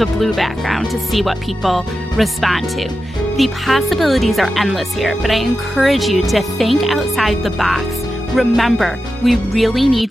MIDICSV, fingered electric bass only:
0, 0, Header, 1, 2, 480
1, 0, Start_track
1, 0, Tempo, 513259
1, 1020, Time_signature, 4, 2, 24, 8
1, 9364, End_track
2, 0, Start_track
2, 0, Title_t, "Fingered electric bass"
2, 0, Program_c, 0, 33
2, 61, Note_on_c, 0, 32, 99
2, 172, Note_off_c, 0, 32, 0
2, 287, Note_on_c, 0, 37, 69
2, 516, Note_off_c, 0, 37, 0
2, 528, Note_on_c, 0, 39, 99
2, 980, Note_off_c, 0, 39, 0
2, 1020, Note_on_c, 0, 32, 82
2, 1703, Note_off_c, 0, 32, 0
2, 1739, Note_on_c, 0, 39, 85
2, 1963, Note_off_c, 0, 39, 0
2, 1977, Note_on_c, 0, 39, 95
2, 2090, Note_off_c, 0, 39, 0
2, 2220, Note_on_c, 0, 39, 81
2, 2903, Note_off_c, 0, 39, 0
2, 2941, Note_on_c, 0, 30, 90
2, 3623, Note_off_c, 0, 30, 0
2, 3659, Note_on_c, 0, 42, 93
2, 3883, Note_off_c, 0, 42, 0
2, 3899, Note_on_c, 0, 42, 97
2, 4011, Note_off_c, 0, 42, 0
2, 4134, Note_on_c, 0, 42, 73
2, 4820, Note_off_c, 0, 42, 0
2, 4862, Note_on_c, 0, 30, 88
2, 5543, Note_off_c, 0, 30, 0
2, 5587, Note_on_c, 0, 42, 92
2, 5807, Note_off_c, 0, 42, 0
2, 5823, Note_on_c, 0, 42, 98
2, 5933, Note_off_c, 0, 42, 0
2, 6058, Note_on_c, 0, 42, 81
2, 6741, Note_off_c, 0, 42, 0
2, 6793, Note_on_c, 0, 28, 90
2, 7468, Note_off_c, 0, 28, 0
2, 7505, Note_on_c, 0, 35, 88
2, 7725, Note_off_c, 0, 35, 0
2, 7745, Note_on_c, 0, 35, 97
2, 7854, Note_off_c, 0, 35, 0
2, 7982, Note_on_c, 0, 35, 77
2, 8663, Note_off_c, 0, 35, 0
2, 8701, Note_on_c, 0, 32, 93
2, 9364, Note_off_c, 0, 32, 0
2, 9364, End_track
0, 0, End_of_file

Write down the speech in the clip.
a blue background to see what people respond to. The possibilities are endless here, but I encourage you to think outside the box. Remember, we really need